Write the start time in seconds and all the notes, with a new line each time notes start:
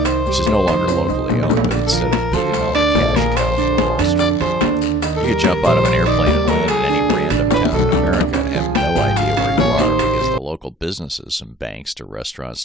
Already playing: C2 D#3 D#4
0.05 C5, high bongo, high conga, high timbale, maracas
0.26 G3 G4, high bongo, high conga, maracas
0.46 high bongo, high conga, high timbale, low timbale, maracas
0.67 F2 D#4 D#5, high conga, high timbale, maracas
0.88 C4 C5, high bongo, high conga, high timbale, maracas
1.08 C2 D#4 D#5, low bongo, high conga, maracas
1.29 A#1, low bongo, high conga, low timbale, maracas
1.43 low timbale
1.50 A3 A4, low bongo, high conga, maracas
1.57 low timbale
1.64 low conga
1.71 D3 D4 D5, high bongo, high conga, high timbale, long guiro, maracas
1.86 A4
1.92 F3 F4 A#4, high bongo, high conga, maracas
2.12 high bongo, high conga, high timbale, low timbale, short guiro, maracas
2.33 D2 F3 F4 A4 C5, high bongo, high conga, short guiro, maracas
2.53 high bongo, high conga, high timbale, long guiro, maracas
2.74 D3 D4 D5, high bongo, high conga, high timbale, maracas
2.95 A#1 F3 F4 A4, high bongo, low bongo, high conga, low timbale, short guiro, maracas
3.16 F3 F4 G#4 A#4, high conga, high timbale, short guiro, maracas
3.36 C5, high bongo, high conga, high timbale, long guiro, maracas
3.57 D3 D4 D5, high bongo, high conga, maracas
3.78 F3 F4 G#4, high bongo, high conga, high timbale, low timbale, short guiro, maracas
3.99 F2 D3 D4 D5, high conga, high timbale, short guiro, maracas
4.19 D5, high bongo, high conga, long guiro, maracas
4.40 F2 F3 F4 G#4 C5, high bongo, high conga, high timbale, maracas
4.61 D#2 D3 D4 D5, high bongo, low bongo, high conga, high timbale, low timbale, short guiro, maracas
4.81 high bongo, short guiro, maracas
5.02 D#3 D#4 D#5, high bongo, high conga, high timbale, long guiro, maracas
5.17 A4
5.23 G3 G4 A#4, high bongo, high conga, maracas
5.43 high bongo, high conga, high timbale, low timbale, short guiro, maracas
5.64 A#1 G3 G4 A#4 C5, high bongo, high conga, short guiro, maracas
5.85 high bongo, high conga, high timbale, long guiro, maracas
6.06 D#3 D#4 D5 D#5, high bongo, high conga, high timbale, maracas
6.26 D2 G3 G4 A#4, high bongo, low bongo, high conga, low timbale, short guiro, maracas
6.48 F#3 F#4 A4 A#4, high conga, high timbale, short guiro, maracas
6.68 G#4, high bongo, high conga, high timbale, long guiro, maracas
6.89 D3 D4 D5, high bongo, high conga, maracas
7.09 F#3 F#4 A4, high bongo, high conga, high timbale, low timbale, short guiro, maracas
7.30 A1 D3 D4 D5, high conga, high timbale, short guiro, maracas
7.51 B4, high bongo, high conga, high timbale, long guiro, maracas
7.65 high conga
7.71 B1 F#3 F#4 A4, high bongo, maracas
7.79 low conga
7.92 C#2 C3 D4 D5, high bongo, low bongo, low conga, short guiro, maracas
8.07 low conga
8.13 high bongo, low timbale, short guiro, maracas
8.21 low conga
8.33 C#3 C#4 C#5, high bongo, high conga, high timbale, long guiro, maracas
8.55 F3 F4 G#4, high bongo, high conga, maracas
8.75 G5, high bongo, high conga, high timbale, low timbale, short guiro, maracas
8.95 G#1 F3 F4 G#4, high bongo, high conga, short guiro, maracas
9.16 F5, high bongo, high conga, high timbale, long guiro, maracas
9.37 C#3 C#4 C#5, high bongo, high conga, high timbale, maracas
9.57 A1 F3 F4 G#4 C#5, high bongo, low bongo, high conga, low timbale, short guiro, maracas
9.78 D#3 D#4 G4 C5, high conga, high timbale, short guiro, maracas
9.99 high bongo, high conga, high timbale, long guiro, maracas
10.20 C3 C4 C5, high bongo, high conga, maracas